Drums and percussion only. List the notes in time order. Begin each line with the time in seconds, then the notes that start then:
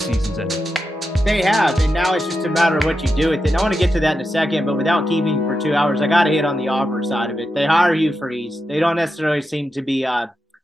0.13 kick, shaker
0.24 shaker
0.50 shaker
0.65 shaker
0.76 finger snap, shaker
1.02 shaker
1.15 kick, shaker
1.27 shaker
1.42 shaker
1.53 shaker
1.67 shaker
1.70 shaker
1.75 kick, shaker
1.79 shaker
1.83 shaker
1.87 shaker
2.05 shaker
2.19 shaker
2.30 shaker
2.56 shaker
2.80 finger snap, kick, shaker
3.06 kick, shaker
3.21 shaker
3.45 kick, shaker
3.58 shaker
3.73 shaker
3.76 shaker
3.78 shaker
3.81 kick, shaker
3.83 shaker
3.87 shaker
3.90 shaker
3.93 shaker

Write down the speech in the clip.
season's ended. They have, and now it's just a matter of what you do with it. And I want to get to that in a second, but without keeping you for two hours, I got to hit on the Auburn side of it. They hire Hugh Freeze. They don't necessarily seem to be, uh,